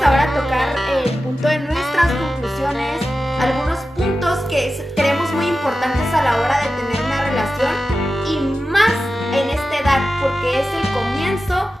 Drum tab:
HH |xxxxxxxxxxxx|xxxxxxxxxxxx|xxxxxxxxxxxx|
SD |---o----oo--|---o----oo--|---o-----o--|
BD |o----oo----o|o-----o-----|o----oo----o|